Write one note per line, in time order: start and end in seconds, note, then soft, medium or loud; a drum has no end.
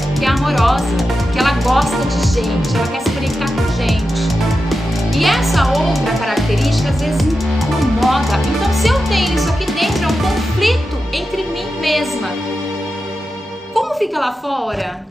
0.00 0.15 G1 loud
0.00 0.54 G3 medium
0.00 3.85 A#3 medium
0.00 3.85 D4 medium
0.00 closed hi-hat medium
0.16 0.35 F1 loud
0.16 closed hi-hat medium
0.27 kick medium
0.37 0.56 G1 loud
0.37 closed hi-hat medium
0.58 0.97 A#1 loud
0.58 3.85 C4 medium
0.58 kick loud
0.58 closed hi-hat medium
0.68 closed hi-hat soft
0.78 closed hi-hat medium
0.99 1.18 A#1 loud
0.99 closed hi-hat medium
1.10 1.21 A#3 loud
1.10 1.21 F4 medium
1.10 1.21 A#4 loud
1.20 1.39 A#1 medium
1.20 kick medium
1.20 closed hi-hat medium
1.40 1.80 A#1 loud
1.40 snare loud
1.40 closed hi-hat medium
1.61 closed hi-hat medium
1.65 closed hi-hat medium
1.68 closed hi-hat medium
1.82 2.01 F1 loud
1.82 closed hi-hat medium
1.92 1.99 A#3 medium
1.92 1.99 F4 medium
1.92 1.99 A#4 loud
2.02 2.84 A#1 loud
2.02 closed hi-hat medium
2.23 kick loud
2.23 closed hi-hat medium
2.34 closed hi-hat soft
2.44 closed hi-hat medium
2.65 closed hi-hat medium
2.75 2.82 A#3 medium
2.75 2.82 F4 medium
2.75 2.82 A#4 loud
2.85 closed hi-hat medium
3.06 3.25 D2 loud
3.06 snare loud
3.06 closed hi-hat medium
3.27 3.66 F1 loud
3.27 closed hi-hat soft
3.30 closed hi-hat medium
3.34 closed hi-hat medium
3.47 closed hi-hat medium
3.58 3.66 A#3 medium
3.58 3.66 F4 medium
3.58 3.66 A#4 loud
3.58 kick medium
3.68 3.87 A#1 loud
3.68 closed hi-hat soft
3.89 4.28 A1 loud
3.89 7.16 A3 medium
3.89 7.16 C#4 medium
3.89 7.16 G4 medium
3.89 kick loud
3.89 closed hi-hat medium
3.99 closed hi-hat soft
4.09 closed hi-hat medium
4.30 4.49 A1 loud
4.30 closed hi-hat medium
4.41 4.52 A3 loud
4.41 4.52 E4 medium
4.41 4.52 A4 loud
4.51 4.70 A1 loud
4.51 kick medium
4.51 closed hi-hat medium
4.71 5.11 A1 loud
4.71 snare loud
4.71 closed hi-hat medium
4.92 closed hi-hat soft
4.96 closed hi-hat medium
4.99 closed hi-hat medium
5.13 5.32 G1 loud
5.13 closed hi-hat medium
5.23 5.30 A3 loud
5.23 5.30 E4 medium
5.23 5.30 A4 loud
5.34 6.15 A1 loud
5.34 closed hi-hat soft
5.54 kick loud
5.54 closed hi-hat medium
5.65 closed hi-hat soft
5.75 closed hi-hat medium
5.96 closed hi-hat medium
6.06 6.13 A3 medium
6.06 6.13 E4 medium
6.06 6.13 A4 loud
6.16 closed hi-hat medium
6.37 6.77 A1 loud
6.37 snare loud
6.37 closed hi-hat medium
6.58 closed hi-hat soft
6.61 closed hi-hat medium
6.65 closed hi-hat medium
6.78 6.97 G1 loud
6.78 closed hi-hat medium
6.89 kick medium
6.99 7.18 A1 loud
6.99 closed hi-hat soft
7.20 7.59 D2 loud
7.20 10.47 D3 medium
7.20 10.47 D4 medium
7.20 10.47 F#4 medium
7.20 10.47 A4 medium
7.20 kick loud
7.20 closed hi-hat medium
7.30 closed hi-hat soft
7.40 closed hi-hat medium
7.61 7.80 D2 medium
7.61 closed hi-hat medium
7.72 7.83 D4 loud
7.72 7.83 A4 medium
7.72 7.83 D5 loud
7.82 8.01 D2 medium
7.82 kick medium
7.82 closed hi-hat medium
8.02 8.42 D2 loud
8.02 snare loud
8.02 closed hi-hat medium
8.23 closed hi-hat soft
8.27 closed hi-hat medium
8.30 closed hi-hat medium
8.44 8.63 C2 loud
8.44 closed hi-hat medium
8.54 8.61 D4 loud
8.54 8.61 A4 medium
8.54 8.61 D5 loud
8.65 9.46 D2 loud
8.65 closed hi-hat soft
8.85 kick loud
8.85 closed hi-hat medium
8.96 closed hi-hat soft
9.06 closed hi-hat medium
9.27 closed hi-hat medium
9.37 9.44 D4 medium
9.37 9.44 A4 medium
9.37 9.44 D5 loud
9.47 kick medium
9.47 closed hi-hat medium
9.68 snare medium
9.68 closed hi-hat medium
9.82 snare medium
9.89 10.08 D2 loud
9.89 closed hi-hat soft
9.92 snare medium
9.92 closed hi-hat medium
9.96 closed hi-hat medium
10.09 10.49 D2 loud
10.09 snare medium
10.09 closed hi-hat medium
10.20 10.29 D4 medium
10.20 10.29 A4 medium
10.20 10.29 D5 loud
10.20 kick medium
10.20 snare loud
10.30 10.37 D4 medium
10.30 10.37 A4 medium
10.30 10.37 D5 loud
10.30 closed hi-hat medium
10.37 snare loud
10.51 13.78 G2 medium
10.51 13.79 G3 medium
10.51 13.78 D4 medium
10.51 13.79 A#4 medium
10.51 sub drop medium